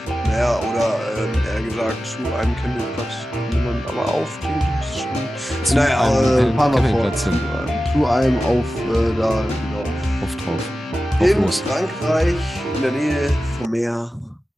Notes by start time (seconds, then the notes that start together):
0.06 E2 C3 G3 E4 G4 A#4 C5, closed hi-hat
0.11 G5
0.25 C2 C3 A3, kick, closed hi-hat
0.47 D#5
0.61 G2 C3 A3 E4 G4 A#4 E5 G5, snare, closed hi-hat
0.79 A2 C3 G3 D#5, snare, closed hi-hat
1.00 C5
1.15 A#2 C3 G3 E4 G4 A#4 D5, closed hi-hat
1.34 C2 C3 G3 C5, kick, closed hi-hat
1.69 G2 C3 G3 A#4 D5, closed hi-hat
1.79 E4 G4 A#4 D5
1.89 A2 C3 G3, snare, closed hi-hat
2.24 E2 C3 G3 E4 G4 A#4 E5, closed hi-hat
2.28 D5 E5 G5
2.42 C2 C3 A3, kick, closed hi-hat
2.47 A5
2.64 G5
2.78 G2 C3 A3 E4 G4 A#4 D5, snare, closed hi-hat
2.82 E5
2.97 A2 C3 G3, snare, closed hi-hat
3.02 G5
3.19 E5
3.32 A#2 C3 G3 E4 G4 A#4 D5, closed hi-hat
3.37 D5
3.50 C2 C3 G3, kick, closed hi-hat
3.56 E5
3.73 D5
3.87 G2 C3 G3 A#4 C5, closed hi-hat
3.91 C5
3.97 E4 G4 A#4 D5
4.05 A2 C3 G3, snare, closed hi-hat
4.41 E2 C3 G3 E4 G4 A#4 D5 G5, closed hi-hat
4.60 C2 C3 A3, kick, closed hi-hat
4.81 D#5
4.95 G2 C3 A3 E4 G4 A#4 C5, closed hi-hat
4.99 G5
5.13 A2 C3 G3 D#5, snare, closed hi-hat
5.35 C5
5.49 E2 C3 G3 E4 G4 A#4 D5, snare
5.55 A#4
5.62 snare
5.68 F1 F2 C3 F5, kick, closed hi-hat
6.04 C2 F2 C3 A4 C5, closed hi-hat
6.12 D#4 G4 A4 C5
6.23 D2 F2 C3, snare, closed hi-hat
6.57 A1 F2 C3 D#4 G4 A4 D5, closed hi-hat
6.76 F1 F2 D3 G5, kick, snare, closed hi-hat
6.98 F5
7.11 C2 F2 D3 D#4 G4 A4 D5, closed hi-hat
7.16 C5 D5 F5
7.31 D2 F2 C3, snare, closed hi-hat
7.66 D#2 F2 C3 D#4 G4 A4 D5 F5, closed hi-hat
7.85 F1 F2 C3, kick, closed hi-hat
8.06 F5
8.20 C2 F2 C3 A4 D#5, closed hi-hat
8.24 D#5
8.30 D#4 G4 A4 C5
8.40 D2 F2 C3 G4, snare, closed hi-hat
8.74 A1 F2 C3 D#4 G4 A4 D5, closed hi-hat
8.79 F4
8.94 F1 F2 D3, kick, snare, closed hi-hat
9.28 C2 F2 D3 D#4 G4 A4 C5, closed hi-hat
9.49 D2 F2 C3 C4, snare, closed hi-hat
9.83 D#2 F2 C3 D#4 G4 A4 C5, closed hi-hat
9.87 C4
10.02 C2 C3 G3, kick, closed hi-hat
10.38 G2 C3 G3 G4 A#4, snare, closed hi-hat
10.47 D4 E4 G4 A#4
10.57 A2 C3 G3, snare, closed hi-hat
10.92 E2 C3 G3 D4 E4 G4 A#4 D5 E5 G5, closed hi-hat
11.11 C2 C3 A3, kick, closed hi-hat
11.30 D#5
11.46 G2 C3 A3 D4 E4 G4 C5, closed hi-hat
11.65 A2 C3 G3 D#5, snare, closed hi-hat
11.86 D#4 G4 A#4
11.99 A#2 C3 G3 D4 E4 G4 A4, closed hi-hat
12.20 C2 C3 G3 D#4, kick, closed hi-hat
12.40 G4
12.54 G2 C3 G3 G4 A#4, closed hi-hat
12.59 E4
12.64 D4 E4 G4 A#4
12.73 A2 C3 G3, snare, closed hi-hat
13.08 E2 C3 G3 D4 E4 G4 A4, closed hi-hat
13.28 C2 C3 A3, kick, closed hi-hat